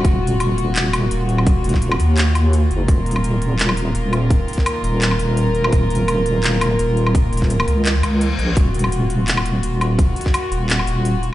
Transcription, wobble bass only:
X:1
M:4/4
L:1/8
Q:"Swing 16ths" 1/4=169
K:Ebm
V:1 name="Wobble bass" clef=bass
E,,,6 E,,,2- | E,,, E,,,2 E,,4 G,,, | E,,,6 E,,,2- | E,,, z2 E,,,2 E,,,3 |
E,,,6 E,,,2- | E,,, E,,,2 D,,2 D,,2 B,,, | E,,,6 E,,,2- | E,,, z2 E,,,2 E,,,3 |]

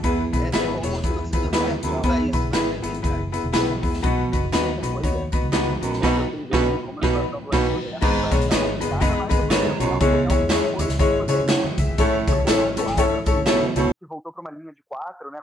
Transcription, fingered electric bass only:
X:1
M:4/4
L:1/16
Q:"Swing" 1/4=121
K:E
V:1 name="Fingered electric bass" clef=bass
E,,2 B,,,2 G,,,2 E,,,2 E,,3 D,,3 D,,2 | E,,2 B,,,2 G,,,2 G,,,2 F,,,3 E,,, B,,,2 E,,2 | B,,,2 F,,,2 D,,2 B,,,2 D,,3 C,,3 ^A,,,2 | B,,,2 z2 B,,,2 z2 B,,,2 z2 B,,,2 z2 |
G,,,2 B,,,2 G,,,3 F,,,2 z G,,, G,,,2 z B,,, =C,, | C,,3 E,,2 z D,, C,, G,,,2 C,3 z C,, G,,, | A,,,2 C,,2 A,,,3 G,,,2 z A,,, A,,,2 z C,, G,,, |]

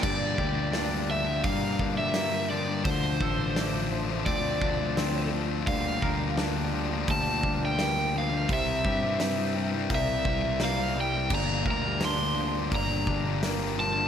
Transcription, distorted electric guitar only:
X:1
M:4/4
L:1/16
Q:1/4=85
K:Gdor
V:1 name="Distorted electric guitar"
[G,,D,G,B,D]2 [D,G,B,D] [G,B,D] [G,,D,G,B,D] [G,B,D] [D,G,B,D] [G,B,D]3 [D,G,B,D] [G,B,D] [G,,D,G,B,D]2 [D,G,B,D] [G,B,D] | [D,F,A,D]2 [D,F,A,D] [F,A,D] [D,F,A,D] [F,A,D] [D,F,A,D] [F,A,D]3 [D,F,A,D] [F,A,D] [D,F,A,D]2 [D,F,A,D] [F,A,D] | [D,G,B,D]2 [D,G,B,D] [G,B,D] [D,G,B,D] [G,B,D] [D,G,B,D] [G,B,D]3 [D,G,B,D] [G,B,D] [D,G,B,D]2 [D,G,B,D] [G,B,D] | [C,G,CE]2 [C,G,CE] [G,CE] [C,G,CE] [G,CE] [C,G,CE] [G,CE]3 [C,G,CE] [G,CE] [C,G,CE]2 [C,G,CE] [G,CE] |
[G,,D,G,B,D]2 [D,G,B,D] [G,B,D] [G,,D,G,B,D] [G,B,D] [D,G,B,D] [G,B,D]3 [D,G,B,D] [G,B,D] [G,,D,G,B,D]2 [D,G,B,D] [G,B,D] |]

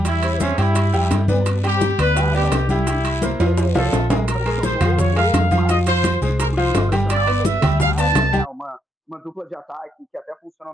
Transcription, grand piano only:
X:1
M:4/4
L:1/8
Q:1/4=170
K:Cphr
V:1 name="Grand piano"
[G,Gg]2 [Cc=e] [G,Gg]2 [G,Gg]2 [=B,=B=d]- | [=B,=B=d] [G,Gg]2 [B,Bd] [G,Gg] [B,Bd]2 [G,Gg] | [G,Gg]2 [B,Bc] [F,Ff]2 [F,Ff]2 [A,AB] | [K:Bbdor] z [A,AB]2 [F,Ff]2 [A,AB]2 [F,Ff] |
[F,Ff] [F,Ff]2 [A,Ac]2 [F,Ff]2 [G,Gg]- | [G,Gg] [=B,=B=d]2 [G,Gg]2 [B,Bd]2 [G,Gg] |]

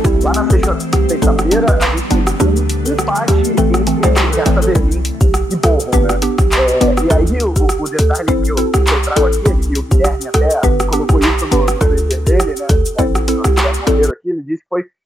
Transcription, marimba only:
X:1
M:4/4
L:1/16
Q:"Swing 16ths" 1/4=102
K:C
V:1 name="Marimba"
G z2 A z2 G z A z2 B z4 | G z2 A z2 G z A z2 c z A z A | z3 G z2 A z B z2 G z2 B z | A2 z G z2 A z c z2 G z2 A z |
z3 G z2 A z B z2 G z2 B z | A2 z G z2 A z c z2 G z2 A z |]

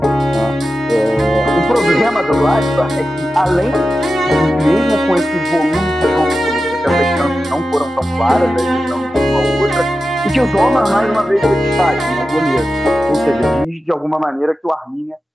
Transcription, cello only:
X:1
M:4/4
L:1/16
Q:"Swing 16ths" 1/4=105
K:Db
V:1 name="Cello"
D4 E4 F4 A3 z | D4 E4 E4 G3 z | D4 E4 G4 B3 z | F2 D2 C4 C2 B,2 C3 z |
A4 F2 F2 E4 B,3 z/2 B/2 | A4 F2 F2 E4 B,3 z |]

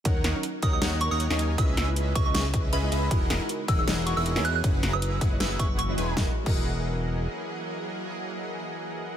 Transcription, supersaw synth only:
X:1
M:4/4
L:1/16
Q:"Swing 16ths" 1/4=157
K:Elyd
V:1 name="Supersaw synth"
[D,DAcf]2 [D,DAcf] z3 [D,DAcf] z [D,DAcf]3 [D,DAcf]2 [D,DAcg]3 | [CGBde]2 [CGBde]4 [CGBde] z [CGBde]4 [CGBde]2 [CGBde]2 | [E,EGAdf]2 [E,EGAdf] z3 [E,EGAdf] z [E,EGAdf]3 [E,EGAdf]2 [E,EGAdg]3 | [F,EGBf]2 [F,EGBa]4 [F,EGBf] z [F,EGBf]2 [F,EG]4 [F,EGBg]2 |
[E,EGAdf] z2 [E,EGAdf]12- [E,EGAdf]- | [E,EGAdf]16 |]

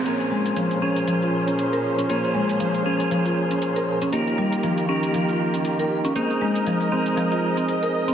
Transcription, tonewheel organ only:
X:1
M:4/4
L:1/8
Q:"Swing 16ths" 1/4=118
K:Bbdor
V:1 name="Tonewheel organ"
[DAB]3 [DAB]4- [DAB] | [DAB]3 [DAB]4- [DAB] | [EGB]3 [EGB]4- [EGB] | [CAB]3 [CAB]4- [CAB] |]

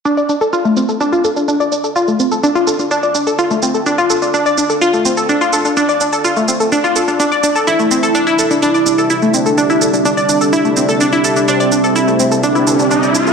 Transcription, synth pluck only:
X:1
M:4/4
L:1/16
Q:1/4=126
K:Dm
V:1 name="Synth pluck"
D d D A F A, C A D F A D D d D A | F A, C A D F A D D d D A F A, C A | D F A D D d D A F A, C A D F A D | D d D A F A, C A D F A D D d D A |
E A, C A D E A D D d D A E A, C A | D E A D D d D A E A, C A D E A D | D d D A E A, C A D E A D D d D A |]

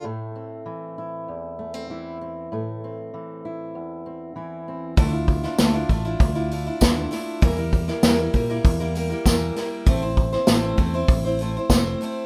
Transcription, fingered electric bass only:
X:1
M:4/4
L:1/8
Q:1/4=98
K:Dm
V:1 name="Fingered electric bass" clef=bass
z8 | z8 | D,,2 D,, A,,, D,,2 _E,, z | E,,2 E,, B,, E,,2 E,, z |
A,,,2 A,,, E,, A,,,2 F,,, z |]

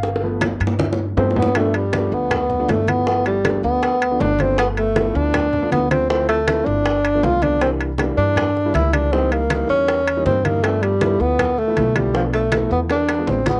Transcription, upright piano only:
X:1
M:4/4
L:1/16
Q:1/4=159
K:Gmix
V:1 name="Upright piano"
f2 [F,A,B,]2 z8 [F,A,B,]2 z2 | [F,A,B,D]3 z [F,A,B,D]4- [F,A,B,D] z2 [F,A,B,D]2 z [F,A,B,E] z | [F,A,B,E]3 z [F,A,B,D]4- [F,A,B,D] z2 [F,A,B,D]2 z [F,A,B,D] z | [F,A,B,F]3 z [F,A,B,E]4- [F,A,B,E] z2 [F,A,B,D]2 z [F,A,B,D] z |
[F,A,CE]3 z [F,A,CE]4 z3 [F,A,B,D]2 z [F,A,B,D] z | [E,G,_B,D]3 z [E,G,B,D]4- [E,G,B,D] z2 [E,G,B,E]2 z [E,G,B,D] z | [E,G,^A,_E]3 z [=E,G,A,_E]4- [=E,G,A,_E] z2 [=E,G,A,_E]2 z [=E,G,A,_E] z | [F,A,B,D]3 z [F,A,B,E]4- [F,A,B,E] z2 [F,A,B,E]2 z [F,A,B,E] z |
[F,A,B,D]3 z [F,A,B,E]4 z3 [F,^G,B,D]2 z [F,G,B,F] z |]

